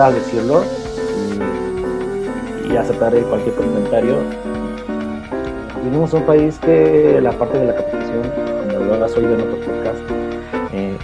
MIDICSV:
0, 0, Header, 1, 3, 480
1, 0, Start_track
1, 0, Tempo, 868307
1, 56, Time_signature, 6, 3, 24, 8
1, 5907, End_track
2, 0, Start_track
2, 0, Title_t, "Soft synth lead"
2, 0, Program_c, 0, 80
2, 0, Note_on_c, 0, 74, 82
2, 65, Note_on_c, 0, 72, 94
2, 73, Note_off_c, 0, 74, 0
2, 420, Note_on_c, 0, 69, 80
2, 429, Note_off_c, 0, 72, 0
2, 537, Note_off_c, 0, 69, 0
2, 548, Note_on_c, 0, 69, 82
2, 764, Note_off_c, 0, 69, 0
2, 789, Note_on_c, 0, 66, 81
2, 1145, Note_on_c, 0, 67, 77
2, 1154, Note_off_c, 0, 66, 0
2, 1258, Note_off_c, 0, 67, 0
2, 1261, Note_on_c, 0, 69, 80
2, 1480, Note_off_c, 0, 69, 0
2, 1506, Note_on_c, 0, 71, 88
2, 2683, Note_off_c, 0, 71, 0
2, 3915, Note_on_c, 0, 67, 83
2, 4039, Note_on_c, 0, 69, 93
2, 4047, Note_off_c, 0, 67, 0
2, 4148, Note_on_c, 0, 74, 97
2, 4157, Note_off_c, 0, 69, 0
2, 4754, Note_on_c, 0, 72, 90
2, 4762, Note_off_c, 0, 74, 0
2, 4870, Note_on_c, 0, 70, 85
2, 4878, Note_off_c, 0, 72, 0
2, 5106, Note_off_c, 0, 70, 0
2, 5109, Note_on_c, 0, 70, 71
2, 5621, Note_off_c, 0, 70, 0
2, 5907, End_track
3, 0, Start_track
3, 0, Title_t, "Felt piano"
3, 0, Program_c, 1, 0
3, 56, Note_on_c, 1, 59, 74
3, 59, Note_on_c, 1, 60, 70
3, 60, Note_on_c, 1, 69, 78
3, 199, Note_off_c, 1, 59, 0
3, 201, Note_off_c, 1, 60, 0
3, 201, Note_off_c, 1, 69, 0
3, 292, Note_on_c, 1, 59, 53
3, 294, Note_on_c, 1, 60, 46
3, 296, Note_on_c, 1, 69, 64
3, 437, Note_off_c, 1, 59, 0
3, 437, Note_off_c, 1, 60, 0
3, 439, Note_off_c, 1, 69, 0
3, 536, Note_on_c, 1, 59, 59
3, 538, Note_on_c, 1, 60, 52
3, 539, Note_on_c, 1, 69, 70
3, 678, Note_off_c, 1, 59, 0
3, 679, Note_off_c, 1, 60, 0
3, 680, Note_off_c, 1, 69, 0
3, 776, Note_on_c, 1, 59, 77
3, 776, Note_on_c, 1, 60, 69
3, 778, Note_on_c, 1, 69, 87
3, 917, Note_off_c, 1, 59, 0
3, 917, Note_off_c, 1, 60, 0
3, 918, Note_off_c, 1, 69, 0
3, 1012, Note_on_c, 1, 59, 57
3, 1014, Note_on_c, 1, 60, 50
3, 1016, Note_on_c, 1, 69, 57
3, 1155, Note_off_c, 1, 59, 0
3, 1156, Note_off_c, 1, 60, 0
3, 1157, Note_off_c, 1, 69, 0
3, 1251, Note_on_c, 1, 59, 57
3, 1252, Note_on_c, 1, 60, 54
3, 1255, Note_on_c, 1, 69, 66
3, 1394, Note_off_c, 1, 59, 0
3, 1395, Note_off_c, 1, 60, 0
3, 1396, Note_off_c, 1, 69, 0
3, 1490, Note_on_c, 1, 50, 69
3, 1491, Note_on_c, 1, 59, 60
3, 1491, Note_on_c, 1, 62, 65
3, 1495, Note_on_c, 1, 67, 80
3, 1634, Note_off_c, 1, 50, 0
3, 1634, Note_off_c, 1, 62, 0
3, 1635, Note_off_c, 1, 59, 0
3, 1636, Note_off_c, 1, 67, 0
3, 1731, Note_on_c, 1, 50, 57
3, 1732, Note_on_c, 1, 59, 48
3, 1733, Note_on_c, 1, 67, 57
3, 1734, Note_on_c, 1, 62, 47
3, 1875, Note_off_c, 1, 50, 0
3, 1876, Note_off_c, 1, 59, 0
3, 1876, Note_off_c, 1, 67, 0
3, 1877, Note_off_c, 1, 62, 0
3, 1972, Note_on_c, 1, 50, 61
3, 1972, Note_on_c, 1, 59, 50
3, 1974, Note_on_c, 1, 62, 53
3, 1975, Note_on_c, 1, 67, 63
3, 2117, Note_off_c, 1, 50, 0
3, 2117, Note_off_c, 1, 59, 0
3, 2118, Note_off_c, 1, 62, 0
3, 2118, Note_off_c, 1, 67, 0
3, 2217, Note_on_c, 1, 57, 71
3, 2217, Note_on_c, 1, 62, 69
3, 2219, Note_on_c, 1, 66, 83
3, 2361, Note_off_c, 1, 57, 0
3, 2361, Note_off_c, 1, 62, 0
3, 2362, Note_off_c, 1, 66, 0
3, 2458, Note_on_c, 1, 57, 54
3, 2460, Note_on_c, 1, 62, 48
3, 2460, Note_on_c, 1, 66, 55
3, 2602, Note_off_c, 1, 57, 0
3, 2603, Note_off_c, 1, 62, 0
3, 2603, Note_off_c, 1, 66, 0
3, 2698, Note_on_c, 1, 57, 55
3, 2701, Note_on_c, 1, 62, 50
3, 2702, Note_on_c, 1, 66, 60
3, 2842, Note_off_c, 1, 57, 0
3, 2844, Note_off_c, 1, 62, 0
3, 2844, Note_off_c, 1, 66, 0
3, 2936, Note_on_c, 1, 60, 67
3, 2939, Note_on_c, 1, 64, 65
3, 2940, Note_on_c, 1, 67, 70
3, 3082, Note_off_c, 1, 60, 0
3, 3083, Note_off_c, 1, 64, 0
3, 3083, Note_off_c, 1, 67, 0
3, 3179, Note_on_c, 1, 60, 51
3, 3181, Note_on_c, 1, 64, 45
3, 3184, Note_on_c, 1, 67, 53
3, 3323, Note_off_c, 1, 60, 0
3, 3324, Note_off_c, 1, 64, 0
3, 3326, Note_off_c, 1, 67, 0
3, 3416, Note_on_c, 1, 60, 58
3, 3417, Note_on_c, 1, 64, 52
3, 3419, Note_on_c, 1, 67, 69
3, 3563, Note_off_c, 1, 60, 0
3, 3563, Note_off_c, 1, 64, 0
3, 3565, Note_off_c, 1, 67, 0
3, 3661, Note_on_c, 1, 60, 75
3, 3663, Note_on_c, 1, 64, 66
3, 3666, Note_on_c, 1, 67, 81
3, 3806, Note_off_c, 1, 60, 0
3, 3807, Note_off_c, 1, 64, 0
3, 3808, Note_off_c, 1, 67, 0
3, 3899, Note_on_c, 1, 60, 63
3, 3903, Note_on_c, 1, 64, 52
3, 3903, Note_on_c, 1, 67, 65
3, 4045, Note_off_c, 1, 60, 0
3, 4047, Note_off_c, 1, 64, 0
3, 4047, Note_off_c, 1, 67, 0
3, 4143, Note_on_c, 1, 60, 53
3, 4144, Note_on_c, 1, 64, 57
3, 4147, Note_on_c, 1, 67, 65
3, 4287, Note_off_c, 1, 60, 0
3, 4288, Note_off_c, 1, 64, 0
3, 4289, Note_off_c, 1, 67, 0
3, 4381, Note_on_c, 1, 58, 79
3, 4383, Note_on_c, 1, 62, 74
3, 4385, Note_on_c, 1, 65, 82
3, 4526, Note_off_c, 1, 58, 0
3, 4527, Note_off_c, 1, 62, 0
3, 4528, Note_off_c, 1, 65, 0
3, 4624, Note_on_c, 1, 58, 50
3, 4627, Note_on_c, 1, 62, 52
3, 4628, Note_on_c, 1, 65, 59
3, 4767, Note_off_c, 1, 58, 0
3, 4769, Note_off_c, 1, 62, 0
3, 4769, Note_off_c, 1, 65, 0
3, 4862, Note_on_c, 1, 58, 63
3, 4865, Note_on_c, 1, 62, 58
3, 4865, Note_on_c, 1, 65, 71
3, 5006, Note_off_c, 1, 58, 0
3, 5007, Note_off_c, 1, 62, 0
3, 5007, Note_off_c, 1, 65, 0
3, 5101, Note_on_c, 1, 58, 83
3, 5104, Note_on_c, 1, 62, 71
3, 5105, Note_on_c, 1, 65, 81
3, 5245, Note_off_c, 1, 58, 0
3, 5246, Note_off_c, 1, 62, 0
3, 5247, Note_off_c, 1, 65, 0
3, 5343, Note_on_c, 1, 58, 65
3, 5346, Note_on_c, 1, 62, 61
3, 5348, Note_on_c, 1, 65, 63
3, 5485, Note_off_c, 1, 58, 0
3, 5487, Note_off_c, 1, 62, 0
3, 5488, Note_off_c, 1, 65, 0
3, 5580, Note_on_c, 1, 58, 59
3, 5582, Note_on_c, 1, 62, 54
3, 5582, Note_on_c, 1, 65, 70
3, 5723, Note_off_c, 1, 58, 0
3, 5724, Note_off_c, 1, 62, 0
3, 5724, Note_off_c, 1, 65, 0
3, 5819, Note_on_c, 1, 59, 76
3, 5820, Note_on_c, 1, 60, 65
3, 5823, Note_on_c, 1, 69, 91
3, 5907, Note_off_c, 1, 59, 0
3, 5907, Note_off_c, 1, 60, 0
3, 5907, Note_off_c, 1, 69, 0
3, 5907, End_track
0, 0, End_of_file